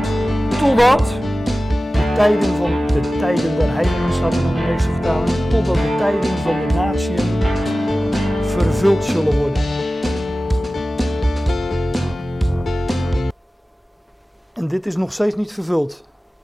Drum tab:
CC |----------------|----------------|----------------|----------------|
HH |x---x---x---x---|x---x---x---x---|x---x---x---x---|x---x---x---x---|
SD |----oo------o---|----o----o--o---|----o-------o--o|----oo------o--o|
BD |--------o-----o-|o-------o-----o-|o-------o-----o-|o-------o-----o-|

CC |----------------|x---------------|----------------|
HH |x---x---x---x---|----x---x---x---|x---x---x---x---|
SD |----o-------o---|----oo---o--o--o|----o-------o---|
BD |--------o-----o-|o-------o-----o-|o-------o-----o-|